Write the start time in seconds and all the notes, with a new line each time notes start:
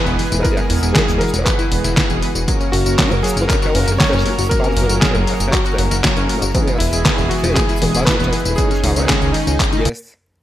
Already playing: B2 E3 G#3 E4 G#4 B4
0.06 E1 E3 G#3 B3 G#4, closed hi-hat, tambourine
0.19 E3, open hi-hat
0.32 E1 E4, closed hi-hat, tambourine
0.43 E3 G#3 B3 F#4 G#4 A#4, kick, closed hi-hat, tambourine
0.57 B3, closed hi-hat, tambourine
0.70 E1 E3, open hi-hat
0.83 E1 E3 G#3 B3 E4 G#4, closed hi-hat, tambourine
0.94 E3 G#4, kick, snare, clap, closed hi-hat, tambourine
1.08 E1 G#4, closed hi-hat, tambourine
1.19 E3 G#3 B3 G#4 A#4, open hi-hat
1.33 E1 B3, closed hi-hat, tambourine
1.45 E3 B4, kick, clap, closed hi-hat, tambourine
1.59 E4, closed hi-hat, tambourine
1.72 E1 E3 G#3 B3 G#4, open hi-hat
1.84 E1 E4, snare, closed hi-hat, tambourine
1.97 E4, kick, snare, clap, closed hi-hat, tambourine
2.10 E1 E3 G#3 B3 G#4, closed hi-hat, tambourine
2.22 B4, open hi-hat
2.35 E1 E3, closed hi-hat, tambourine
2.48 C#3 F#3 A#3 C#4 A#4, kick, closed hi-hat, tambourine
2.60 C#4, closed hi-hat, tambourine
2.72 F#1 F#3 F#4, open hi-hat
2.86 F#1 F#3 A#3 C#4 F#4 A#4, closed hi-hat, tambourine
2.99 F#3, kick, snare, clap, closed hi-hat, tambourine
3.11 F#1 A#4, closed hi-hat, tambourine
3.23 F#3 A#3 C#4 G#4 A#4, open hi-hat
3.37 F#1 C#4, closed hi-hat, tambourine
3.48 F#3 A#4, kick, clap, closed hi-hat, tambourine
3.62 F#4, closed hi-hat, tambourine
3.75 F#1 F#3 A#3 C#4 A#4, open hi-hat
3.87 F#1 A#4, closed hi-hat, tambourine
3.98 F#3 C#5, kick, snare, clap, closed hi-hat, tambourine
4.13 F#1 F#3 A#3 C#4 A#4, closed hi-hat, tambourine
4.26 F#3, open hi-hat
4.39 F#1 F#4, closed hi-hat, tambourine
4.49 F#3 A#3 C#4 A#4, kick, closed hi-hat, tambourine
4.64 C#4, closed hi-hat, tambourine
4.76 F#1 F#3, open hi-hat
4.89 F#1 F#3 A#3 C#4 F#4 A#4, closed hi-hat, tambourine
5.00 F#3 G#4, kick, snare, clap, closed hi-hat, tambourine
5.15 F#1 A#4, closed hi-hat, tambourine
5.27 F#3 A#3 C#4 A#4, open hi-hat
5.40 F#1 C#4, closed hi-hat, tambourine
5.51 F#3 F#4, kick, clap, closed hi-hat, tambourine
5.65 F#4, closed hi-hat, tambourine
5.78 F#1 F#3 A#3 C#4 A#4, open hi-hat
5.91 F#1 A#4, snare, closed hi-hat, tambourine
6.04 F#3, kick, snare, clap, closed hi-hat, tambourine
6.16 F#1 F#3 A#3 C#4 A#4, closed hi-hat, tambourine
6.29 F#3, open hi-hat
6.42 F#1 F#4, closed hi-hat, tambourine
6.55 B2 E3 G#3 B3 E4 G#4, kick, closed hi-hat, tambourine
6.67 B3, closed hi-hat, tambourine
6.78 E1 E3 E4, open hi-hat
6.93 E1 E3 G#3 B3 E4 G#4, closed hi-hat, tambourine
7.05 E3, kick, snare, clap, closed hi-hat, tambourine
7.18 E1 G#4, closed hi-hat, tambourine
7.29 E3 G#3 B3 F#4 G#4, open hi-hat
7.44 E1 B3, closed hi-hat, tambourine
7.54 E3 G#4, kick, clap, closed hi-hat, tambourine
7.69 E4, closed hi-hat, tambourine
7.81 E1 E3 G#3 B3 G#4, open hi-hat
7.94 E1 G#4, closed hi-hat, tambourine
8.05 E3 B4, kick, snare, clap, closed hi-hat, tambourine
8.20 E1 E3 G#3 B3 G#4, closed hi-hat, tambourine
8.33 E3, open hi-hat
8.45 E1 E4, closed hi-hat, tambourine
8.56 C#3 D#3 G#3 C#4 D#4 G#4 C#5, kick, closed hi-hat, tambourine
8.71 C#4, closed hi-hat, tambourine
8.83 C#2 D#3, open hi-hat
8.96 C#2 G#3 C#4 D#4 C#5, closed hi-hat, tambourine
9.07 D#3 G#4, kick, snare, clap, closed hi-hat, tambourine
9.22 C#2 G#4, closed hi-hat, tambourine
9.32 D#3 G#3 C#4 D#4 C#5, open hi-hat
9.47 C#2 C#4, closed hi-hat, tambourine
9.60 D#3, kick, clap, closed hi-hat, tambourine
9.73 D#4, closed hi-hat, tambourine
9.85 C#2 D#3, open hi-hat